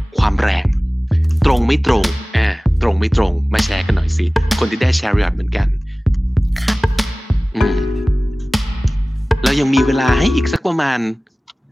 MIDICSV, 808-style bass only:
0, 0, Header, 1, 2, 480
1, 0, Start_track
1, 0, Tempo, 618557
1, 143, Time_signature, 4, 2, 24, 8
1, 8195, End_track
2, 0, Start_track
2, 0, Title_t, "808-style bass"
2, 0, Program_c, 0, 38
2, 143, Note_on_c, 0, 37, 107
2, 447, Note_off_c, 0, 37, 0
2, 503, Note_on_c, 0, 35, 82
2, 807, Note_off_c, 0, 35, 0
2, 863, Note_on_c, 0, 39, 89
2, 1066, Note_off_c, 0, 39, 0
2, 1101, Note_on_c, 0, 37, 109
2, 1406, Note_off_c, 0, 37, 0
2, 1463, Note_on_c, 0, 37, 89
2, 1666, Note_off_c, 0, 37, 0
2, 1823, Note_on_c, 0, 37, 92
2, 1925, Note_off_c, 0, 37, 0
2, 2063, Note_on_c, 0, 39, 105
2, 2367, Note_off_c, 0, 39, 0
2, 2423, Note_on_c, 0, 37, 91
2, 2785, Note_on_c, 0, 41, 92
2, 2796, Note_off_c, 0, 37, 0
2, 2987, Note_off_c, 0, 41, 0
2, 3021, Note_on_c, 0, 39, 115
2, 3326, Note_off_c, 0, 39, 0
2, 3383, Note_on_c, 0, 39, 82
2, 3586, Note_off_c, 0, 39, 0
2, 3744, Note_on_c, 0, 39, 97
2, 3845, Note_off_c, 0, 39, 0
2, 3983, Note_on_c, 0, 34, 105
2, 4343, Note_on_c, 0, 32, 82
2, 4355, Note_off_c, 0, 34, 0
2, 4648, Note_off_c, 0, 32, 0
2, 4706, Note_on_c, 0, 35, 88
2, 4907, Note_off_c, 0, 35, 0
2, 4942, Note_on_c, 0, 34, 108
2, 5247, Note_off_c, 0, 34, 0
2, 5304, Note_on_c, 0, 34, 87
2, 5506, Note_off_c, 0, 34, 0
2, 5665, Note_on_c, 0, 34, 87
2, 5765, Note_off_c, 0, 34, 0
2, 5903, Note_on_c, 0, 32, 105
2, 6208, Note_off_c, 0, 32, 0
2, 6264, Note_on_c, 0, 30, 90
2, 6568, Note_off_c, 0, 30, 0
2, 6626, Note_on_c, 0, 34, 86
2, 6827, Note_off_c, 0, 34, 0
2, 6862, Note_on_c, 0, 32, 104
2, 7167, Note_off_c, 0, 32, 0
2, 7224, Note_on_c, 0, 32, 92
2, 7427, Note_off_c, 0, 32, 0
2, 7584, Note_on_c, 0, 32, 92
2, 7685, Note_off_c, 0, 32, 0
2, 7823, Note_on_c, 0, 37, 107
2, 8128, Note_off_c, 0, 37, 0
2, 8195, End_track
0, 0, End_of_file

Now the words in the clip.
ความแรงตรงไม่ตรงอ่าตรงไม่ตรงมาแชร์กันหน่อยสิ คนที่ได้ chariot เหมือนกัน ค่ะอืมเรายังมีเวลาให้อีกสักประมาณ